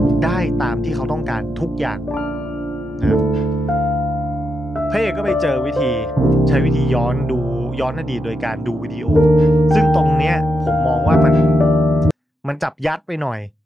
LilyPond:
<<
  \new Staff \with { instrumentName = "Grand piano" } { \time 3/4 \key d \minor \tempo 4 = 60 << { r2 <d'' a'' d''' f'''>4 | r2. | r2. | r2. | } \\ { c''2. | a'8 f''4 e''8 d''8 c''8~ | c''2. | bes'8 g''4 f''8 e''8 d''8 | } >> }
  \new Staff \with { instrumentName = "Grand piano" } { \time 3/4 \key d \minor <bes,, d a d' f'>2. | <d, d a d' e'>2. | <c, e bes d' g'>2. | <ees, ees bes d' a'>2 <ees, f bes d' g'>4 | }
>>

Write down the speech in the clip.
ได้ตามที่เขาต้องการทุกอย่างนะครับพระเอกก็ไปเจอวิธีใช้วิธีย้อนดูย้อนอดีตโดยการดูวิดีโอซึ่งตรงเนี้ยผมมองว่ามันมันจับยัดไปหน่อย